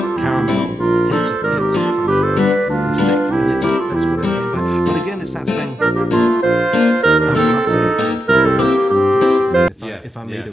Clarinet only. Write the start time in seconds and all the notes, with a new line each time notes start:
0.01 F4
0.18 E4
0.79 F4
1.12 A4
1.44 A#4
1.58 G4
1.77 F4
2.08 G4
2.23 A4
2.39 B4
2.70 D4
3.32 E4
3.64 G4
3.80 F4
3.95 E4
4.17 A4
4.24 G4
4.56 F4
5.81 A#4
5.96 G4
6.13 F4
6.43 C5
7.03 A#4
7.20 A#4
7.35 A4
7.66 A4
8.28 A#4
8.45 A4
8.60 G4
8.90 G4
9.54 C5